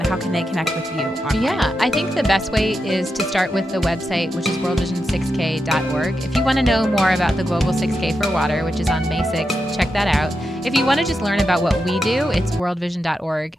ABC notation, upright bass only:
X:1
M:4/4
L:1/8
Q:"Swing 16ths" 1/4=95
K:Clyd
V:1 name="Upright bass" clef=bass
z8 | z8 | C,,3 C,,2 D,,2 A,,, | D,,3 D,,2 E,,2 B,,, |
E,,3 E,,2 F,,2 A,,, |]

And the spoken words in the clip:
How can they connect with you online? Yeah, I think the best way is to start with the website, which is worldvision6k.org. If you want to know more about the Global 6K for Water, which is on May 6th, check that out. If you want to just learn about what we do, it's worldvision.org.